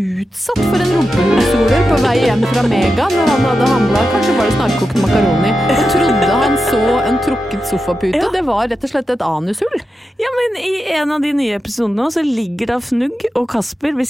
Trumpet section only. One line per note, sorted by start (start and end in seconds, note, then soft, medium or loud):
0.56 0.98 G4 medium
0.56 0.98 G#4 medium
0.56 0.98 D#5 medium
0.56 0.98 F5 medium
1.29 1.67 A#4 medium
1.29 1.67 C5 medium
1.29 1.67 D5 medium
1.29 1.67 G#5 loud
1.69 1.80 G4 medium
1.69 1.81 A#4 medium
1.69 1.81 C#5 medium
1.69 1.80 F5 medium
2.42 2.50 A#4 medium
2.42 2.50 C5 medium
2.42 2.50 C#5 medium
2.42 2.50 E5 medium
2.82 2.93 G4 medium
2.82 2.93 G#4 medium
2.82 2.93 D#5 medium
2.82 2.93 F5 medium
3.09 3.51 G4 medium
3.09 3.51 G#4 medium
3.09 3.51 D#5 medium
3.09 3.51 F5 medium
3.95 4.06 G4 medium
3.95 4.06 G#4 medium
3.95 4.06 D#5 medium
3.95 4.06 F5 medium
4.39 4.47 G4 medium
4.39 4.47 G#4 medium
4.39 4.47 D#5 medium
4.39 4.47 F5 medium
4.67 4.75 G4 medium
4.67 4.75 G#4 medium
4.67 4.75 D#5 medium
4.67 4.75 F5 loud
5.07 8.12 D#5 medium
5.07 8.12 F5 loud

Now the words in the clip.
utsatt for en rumpehullsoler på vei hjem fra Mega når han hadde handla kanskje var det snarkokt makaroni, og trodde han så en trukket sofapute. Ja. Det var rett og slett et anushull. Ja, men I en av de nye episodene så ligger da Fnugg og Kasper ved